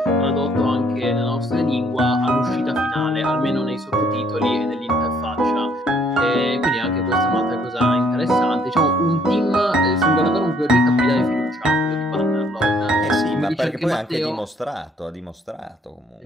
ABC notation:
X:1
M:4/4
L:1/8
Q:"Swing" 1/4=124
K:B
V:1 name="Upright piano"
c6 z2 | [ff'] [dbd']2 [=gd'=g']2 [dad']3 | [cc']2 [Bgb]2 [cc']2 [Bgb]2 | [gg'] [^ec'^e']2 [af'a']2 [fc'f']3 |
[dbd']2 [Bfb]2 [cc']2 [Bb] [dd'] | [aa'] [fc'f']3 [aa'] [bf'b']3 | [a=g'a']4 [^g^g'] [aa'] [gg'] z |]
V:2 name="Upright piano"
[F,,A,]2 [G,,B,]2 [A,,C]2 [G,,B,]2 | B,,2 [F,B,D]2 D,2 [=G,CD]2 | G,,2 [G,B,D]2 D,,2 [G,B,D]2 | C,2 [G,B,C]2 F,,2 [F,A,E]2 |
B,,2 [F,B,D]2 F,,2 [F,B,D]2 | F,,2 [F,A,E]2 B,,2 [F,B,D]2 | D,2 [=G,CD]2 ^G,,2 [^G,B,D]2 |]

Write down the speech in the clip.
tradotto anche nella nostra lingua all'uscita finale, almeno nei sottotitoli e nell'interfaccia. E quindi anche questa è un'altra cosa interessante. Diciamo, un team eh, sembra davvero un progetto a cui dare fiducia, quello di Bannerlord. Eh sì, Come ma perché poi Matteo, anche dimostrato, ha dimostrato comunque.